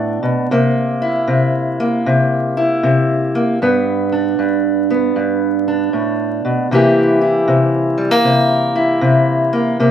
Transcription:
0.00 0.22 A2 medium
0.00 0.47 B3 medium
0.00 0.47 D4 medium
0.23 0.50 B2 medium
0.51 1.26 C3 medium
0.51 1.79 A#3 medium
1.02 2.56 E4 medium
1.27 2.05 C3 medium
1.80 3.34 A#3 medium
2.06 2.82 C3 medium
2.57 3.57 E4 medium
2.83 3.57 C3 medium
3.35 3.58 A#3 medium
3.62 4.38 G2 medium
3.62 4.89 B3 medium
4.12 5.67 D4 medium
4.39 5.15 G2 medium
4.90 6.68 B3 medium
5.16 5.93 G2 medium
5.68 6.68 D4 medium
5.93 6.43 A2 medium
6.45 6.71 B2 medium
6.71 7.47 C3 medium
6.71 9.77 E3 medium
6.71 7.97 A#3 medium
6.71 7.21 E4 medium
6.71 9.90 G4 medium
7.21 8.74 E4 medium
7.48 8.24 C3 medium
7.98 8.11 G3 medium
8.11 9.52 A#3 soft
8.24 9.00 C3 medium
8.76 9.76 E4 medium
9.01 9.76 C3 medium
9.53 9.76 A#3 medium
9.80 9.90 C3 medium
9.80 9.90 A#3 medium

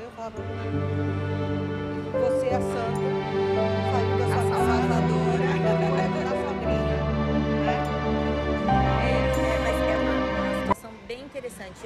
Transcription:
0.37 2.26 G2 soft
0.37 2.46 G2 soft
0.37 2.49 G2 soft
0.37 2.26 D4 soft
0.37 2.26 A4 soft
0.73 1.29 D3 soft
0.73 2.54 D3 soft
1.07 1.63 G3 soft
1.07 4.98 A4 soft
1.42 2.00 D4 soft
1.42 2.03 F#4 soft
1.77 2.36 A4 soft
2.14 2.50 D4 soft
2.14 4.62 D4 soft
2.14 2.48 C5 soft
2.49 4.56 G2 soft
2.49 4.63 G2 soft
2.49 4.56 G2 soft
2.49 6.61 G3 soft
2.49 4.55 G4 soft
2.49 4.56 A4 soft
2.49 3.52 D5 soft
2.85 4.24 D3 soft
2.85 3.42 G3 soft
3.21 3.90 A3 soft
3.21 3.77 G4 soft
3.56 4.12 A4 soft
3.56 4.56 E5 soft
3.91 4.46 G3 soft
3.91 4.63 A3 soft
4.25 4.63 D3 soft
4.25 4.60 A4 soft
4.58 6.61 E2 soft
4.58 6.68 E3 soft
4.58 6.61 F#4 soft
4.58 6.64 B4 soft
4.58 5.59 F#5 medium
4.94 5.50 G3 soft
4.94 6.30 E4 soft
5.27 5.97 G3 soft
5.27 5.83 F#4 soft
5.63 8.72 F#4 soft
5.63 6.17 B4 soft
5.63 6.27 E5 soft
5.97 6.51 G3 soft
5.97 6.68 G3 soft
6.31 6.68 E4 soft
6.31 6.65 B4 soft
6.31 6.63 D5 soft
6.65 8.65 D2 soft
6.65 8.72 D3 soft
6.65 8.65 A3 soft
6.65 8.65 D4 soft
6.65 10.66 D5 soft
6.65 7.63 E5 soft
7.00 8.34 A3 soft
7.00 7.54 A3 soft
7.35 7.88 D4 soft
7.67 8.22 D5 soft
7.67 8.65 F#5 medium
7.67 10.72 D6 soft
8.03 8.56 A3 soft
8.36 8.72 A3 soft
8.36 8.70 D5 soft
8.68 10.69 C2 soft
8.68 10.66 C2 soft
8.68 10.72 C3 soft
8.68 10.65 C4 soft
8.68 10.66 D#4 soft
8.68 9.65 G5 medium
9.03 10.35 G3 soft
9.03 9.56 C4 soft
9.36 10.02 C4 soft
9.36 9.90 D#4 soft
9.69 10.72 D#4 soft
9.69 10.23 C5 soft
9.69 10.32 D#5 medium
10.02 10.56 C4 soft
10.02 10.72 C4 soft
10.36 10.72 G3 soft
10.36 10.69 D5 soft
10.68 10.72 G2 soft
10.68 10.72 G3 soft
10.68 10.72 A3 soft

